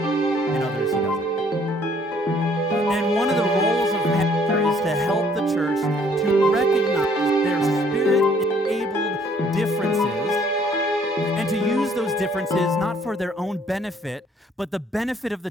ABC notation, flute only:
X:1
M:3/4
L:1/16
Q:1/4=101
K:Ephr
V:1 name="Flute"
z6 g c' z4 | z6 f b z4 | z6 f b z4 | z6 z c' z4 |
z6 z c' z4 | z6 z b z4 | z6 z b z4 | a2 z8 z2 |]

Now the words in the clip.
and others he doesn't. And one of the roles of pastor is to help the church to recognize their spirit enabled differences and to use those differences not for their own benefit, but the benefit of the